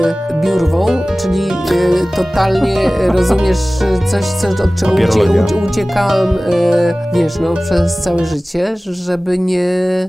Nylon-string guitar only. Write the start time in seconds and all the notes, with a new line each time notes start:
Already playing: D5
0.46 A#4
0.88 G#4
1.09 A#4
1.71 A#4
1.92 D5
2.13 D#5
2.55 F5
2.76 D#5
3.18 B4
3.64 A#4
3.81 A#4
4.01 B4
5.06 A#4
5.26 G#4
5.89 F5
6.10 D#5
6.52 D5
7.15 A#4
7.35 G#4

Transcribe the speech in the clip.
biurwą, czyli y, totalnie rozumiesz y, coś, co, od czego ucie, uciekałam, y, wiesz, no, przez całe życie, żeby nie,